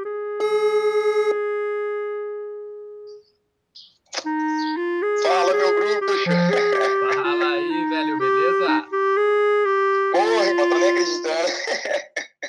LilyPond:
\new Staff \with { instrumentName = "Clarinet" } { \time 4/4 \key ees \mixolydian \tempo 4 = 61 aes'2. r4 | \key f \dorian ees'8 f'16 aes'16 g'16 aes'8 g'16 f16 aes'16 g'8 f'8 ees'8 | g'8 ees'16 g'16 aes'8 g'8 f'4. r8 | }